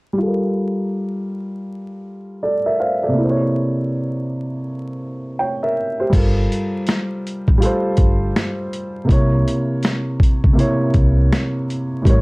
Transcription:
0.13 3.09 G3 medium
0.18 3.11 F4 medium
0.23 2.40 A4 medium
0.27 2.42 A#4 medium
2.43 2.65 A4 soft
2.43 2.65 D5 medium
2.66 2.79 A#4 medium
2.66 2.79 E5 medium
2.80 3.02 C5 medium
2.80 3.02 F5 medium
3.03 3.39 A4 soft
3.03 3.38 D5 medium
3.08 6.05 C3 medium
3.14 6.07 A#3 medium
3.18 6.10 E4 medium
3.23 3.28 C5 medium
3.30 5.38 C#5 medium
5.39 5.61 C#5 medium
5.39 5.61 G5 medium
5.63 5.98 A#4 medium
5.63 5.98 E5 medium
6.00 6.35 G4 soft
6.00 6.35 C5 medium
6.10 6.46 G1 loud
6.10 7.19 G3 medium
6.10 7.20 F4 medium
6.10 kick loud
6.10 crash medium
6.14 7.21 A4 medium
6.14 7.22 A#4 medium
6.14 closed hi-hat medium
6.52 closed hi-hat medium
6.87 snare loud
6.87 closed hi-hat medium
7.27 closed hi-hat medium
7.48 7.60 A1 medium
7.48 kick medium
7.58 8.67 G3 medium
7.58 8.68 F4 medium
7.62 8.69 A4 medium
7.62 8.71 C5 medium
7.62 closed hi-hat medium
7.97 8.31 G1 medium
7.97 kick medium
7.97 closed hi-hat medium
8.36 snare loud
8.36 closed hi-hat medium
8.73 closed hi-hat medium
9.04 10.14 C3 medium
9.04 10.15 A#3 medium
9.09 9.42 C2 medium
9.09 10.17 E4 medium
9.09 10.18 C#5 medium
9.09 kick loud
9.09 closed hi-hat medium
9.48 closed hi-hat medium
9.83 snare loud
9.83 closed hi-hat medium
10.20 kick medium
10.20 closed hi-hat medium
10.44 10.56 C#2 medium
10.44 kick medium
10.53 11.63 C3 medium
10.53 11.64 A#3 medium
10.58 11.65 E4 medium
10.58 11.66 C#5 medium
10.58 closed hi-hat medium
10.94 11.27 C2 medium
10.94 kick medium
10.94 closed hi-hat medium
11.32 snare loud
11.32 closed hi-hat medium
11.70 closed hi-hat medium
12.02 12.22 A2 medium
12.02 12.22 G3 medium
12.02 kick medium
12.06 12.22 A1 loud
12.06 12.22 A#4 medium
12.06 12.22 C#5 medium
12.06 closed hi-hat medium

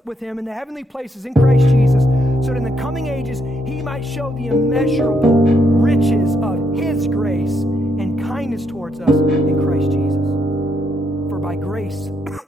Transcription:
1.36 5.20 C2 soft
1.36 5.20 C3 soft
1.36 5.20 C4 soft
1.36 3.75 D#4 soft
1.36 3.75 G4 soft
1.36 3.75 A#4 soft
4.51 4.74 D4 soft
4.51 4.74 A#4 soft
4.76 4.99 D#4 soft
4.76 4.99 C5 soft
4.99 5.22 G4 soft
4.99 5.45 D#5 soft
5.23 9.04 G1 soft
5.23 9.04 G2 soft
5.23 9.04 A#3 soft
5.23 9.04 D4 soft
5.23 9.04 G4 soft
5.23 9.04 A#4 soft
9.07 12.38 G1 soft
9.07 12.38 G2 soft
9.07 12.38 C4 soft
9.07 12.38 D#4 soft
9.07 12.38 G4 soft
9.07 12.38 A#4 medium

